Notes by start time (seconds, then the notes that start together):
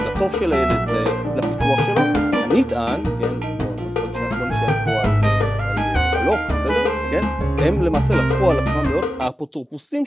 0.00 D3 D4 B4 D5
0.15 D2 G4, cowbell, high conga
0.34 B3 B4 B5, cowbell, high conga, low agogo
0.52 F#3 F#4 E5 F#5, high conga, low agogo, claves
0.69 A#1, cowbell, high conga, low timbale
0.86 A#3 A#4 D5 A#5, high conga, low agogo
1.06 C5, cowbell, high conga, high timbale, low agogo, claves
1.24 D3 D4 G#4 D5, high conga
1.42 cowbell, high conga, high timbale, low agogo
1.60 A#2 A#3 A#4 G#5 A#5, low timbale
1.78 cowbell, high conga, low conga, low timbale, low agogo, claves
1.96 D3 D4 D5 G5, high bongo, high conga, low conga, low timbale
2.14 D#2 F5, cowbell, high bongo, high conga, low timbale, low agogo
2.32 A#3 A#4 D5 A#5, low bongo, high conga, low timbale, low agogo, claves
2.50 A#2 A#3 A#4, cowbell, high conga, low agogo
2.69 high conga, low agogo
2.87 D#3 D#4 D#5, cowbell, high conga, low timbale, low agogo, claves
3.04 A#1 A#3 A#4 A#5, cowbell, high conga
3.23 cowbell, high conga, low agogo
3.42 D#3 D#4 D#5, high conga, low agogo, claves
3.59 A#1, cowbell, high conga, low timbale
3.78 F3 F4 F5, high conga, low agogo
3.96 cowbell, high conga, low agogo, claves
4.14 A#3 A#4 C5 A#5, high conga
4.31 F3 F4 F5, cowbell, high conga, low timbale, low agogo
4.50 A1 A2 A3 A4 G#5
4.68 G5, cowbell, high conga, low conga, low agogo, claves
4.86 E3 E4 E5 F#5, high conga, low conga
5.04 G#1 E5, cowbell, high conga, low timbale, low agogo
5.22 C3 C4 C5 D#5, high conga, low agogo, claves
5.40 C3 C4 C5 D5, cowbell, high conga, low agogo
5.58 F5, high conga, low agogo
5.76 D#3 D#4 D#5 G#5, cowbell, high conga, low timbale, low agogo, claves
5.94 D#2 C4 C5 F#5 C6, cowbell, high conga
6.13 G5, cowbell, high conga, low agogo
6.31 D#3 D#4 D#5 F5, high conga, low agogo, claves
6.49 D2 D5, cowbell, high conga, low timbale
6.67 G#3 G#4 B4 G#5, high conga, low agogo
6.85 C5, cowbell, high conga, low agogo, claves
7.04 C4 C5 C6, high conga
7.22 G#3 G#4 G#5, cowbell, high conga, low timbale, low agogo
7.39 C#2 C#3 C#4 C#5
7.58 cowbell, high conga, low conga, low agogo, claves
7.77 G#3 G#4 G#5, high conga, low conga
7.93 C2, cowbell, high conga, low timbale, low agogo
8.12 C3 C4 A#4 C5, high conga, low agogo, claves
8.30 C3 C4 C5, cowbell, high conga, low agogo
8.48 D5, high conga, low agogo
8.66 D#3 D#4 D#5, cowbell, high conga, low timbale, low agogo, claves
8.84 D#2 C4 C5 C6, cowbell, high conga
9.02 cowbell, high conga, low agogo
9.21 D#3 D#4 D#5, high conga, low agogo, claves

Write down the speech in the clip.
לטוב של הילד, לפיתוח שלו. אני אטען, כן, בוא, בוא, נשען, בוא נשען פה על, על, על לוק, בסדר? כן? הם למעשה לקחו על עצמם להיות האפוטרופוסים